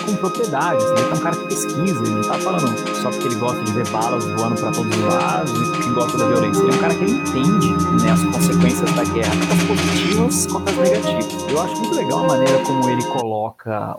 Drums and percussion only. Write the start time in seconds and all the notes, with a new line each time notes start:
0.08 shaker
0.25 shaker
0.35 closed hi-hat
0.44 shaker
0.61 shaker
0.80 shaker
0.96 snare, shaker
1.15 shaker
1.33 shaker
1.50 shaker
1.69 shaker
1.87 shaker
2.05 shaker
2.23 shaker
2.32 snare
2.40 shaker
2.59 shaker
2.67 closed hi-hat
2.77 shaker
2.85 snare
2.94 shaker
3.12 shaker
3.21 closed hi-hat
3.30 shaker
3.48 shaker
3.66 shaker
3.85 snare, shaker
4.02 shaker
4.20 shaker
4.38 shaker
4.57 shaker
4.74 shaker
4.92 snare, shaker
5.10 shaker
5.19 snare
5.28 shaker
5.47 shaker
5.55 closed hi-hat
5.64 shaker
5.73 snare
5.82 shaker
6.00 shaker
6.09 closed hi-hat
6.18 shaker
6.36 shaker
6.54 shaker
6.71 snare, shaker
6.90 shaker
7.08 shaker
7.26 shaker
7.44 shaker
7.61 shaker
7.79 shaker
7.99 shaker
8.06 snare
8.16 shaker
8.33 shaker
8.43 closed hi-hat
8.52 shaker
8.60 snare
8.69 shaker
8.86 snare, shaker
8.96 closed hi-hat
9.05 shaker
9.23 snare, shaker
9.31 snare, shaker
9.41 snare, shaker
9.50 snare, shaker
9.59 snare, shaker
9.77 snare, shaker
9.81 snare, shaker
9.86 snare, shaker
9.91 snare, shaker
9.95 shaker
10.13 shaker
10.31 shaker
10.49 shaker
10.67 snare, shaker
10.85 shaker
10.94 snare
11.02 shaker
11.21 shaker
11.30 closed hi-hat
11.39 shaker
11.48 snare
11.56 shaker
11.75 shaker
11.84 closed hi-hat
11.93 shaker
12.11 shaker
12.29 shaker
12.46 snare, shaker
12.65 shaker
12.82 shaker
13.00 shaker
13.18 shaker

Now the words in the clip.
com propriedade, você vê que é um cara que pesquisa, ele não tá falando só porque ele gosta de ver balas voando para todos os lados e que gosta da violência. Ele é um cara que ele entende, né, as consequências da guerra, tanto as positivas quanto as negativas. Eu acho muito legal a maneira como ele coloca